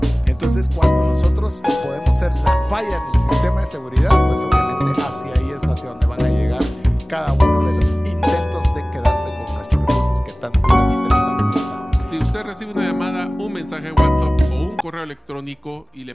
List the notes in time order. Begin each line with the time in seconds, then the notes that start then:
Already playing: F#3 A#3 C#4
0.02 A#1, snare, closed hi-hat
0.27 kick
0.43 C2 A#3, closed hi-hat
0.70 snare
0.82 C#2 F#3 B3 D#4 D#5 B5, kick, closed hi-hat
1.24 kick, closed hi-hat
1.64 B4 G#5, snare, closed hi-hat
2.06 B1, kick, closed hi-hat
2.35 snare
2.46 C#5 A#5, kick, closed hi-hat
2.90 A#1, snare, closed hi-hat
3.14 A#1, kick
3.29 B1 D#5 B5, snare, closed hi-hat
3.71 closed hi-hat
3.96 B1, kick, snare
4.11 C#2 F#3 B3 D#4 F#5 C#6, kick, closed hi-hat
4.52 C#3 F#5 D#6, kick, closed hi-hat
4.57 snare
4.81 C#3
4.94 snare, closed hi-hat
5.36 D#2, kick, closed hi-hat
5.63 D#2
5.77 closed hi-hat
6.02 C#2, kick
6.17 C#2 F#3 B3 D#4, snare, closed hi-hat
6.60 A#1, snare, closed hi-hat
6.85 A#1, kick
7.00 closed hi-hat
7.27 C#2, snare
7.40 E2 F#3 A3 D4 D5 B5, kick, closed hi-hat
7.82 kick, snare, closed hi-hat
8.23 B4 G#5, closed hi-hat
8.27 snare
8.65 kick, closed hi-hat
9.05 D5 A5, kick, closed hi-hat
9.47 D2, snare, closed hi-hat
9.72 D2, kick
9.88 B1 D5 B5, snare, closed hi-hat
10.29 closed hi-hat
10.54 F#1, kick
10.64 C6
10.69 G#1 F#3 A#3 C#4 F#5 C#6, kick, closed hi-hat
11.10 G#2 F#5 D#6, kick, snare, closed hi-hat
11.39 G#2
11.52 snare, closed hi-hat
11.93 A#1, kick, closed hi-hat
12.21 A#1, snare
12.75 F#3 A#3 C#4
13.97 C#2 F#3 B3 C#4 D#4 D#5 B5, kick, closed hi-hat
14.39 D#4, kick, snare, closed hi-hat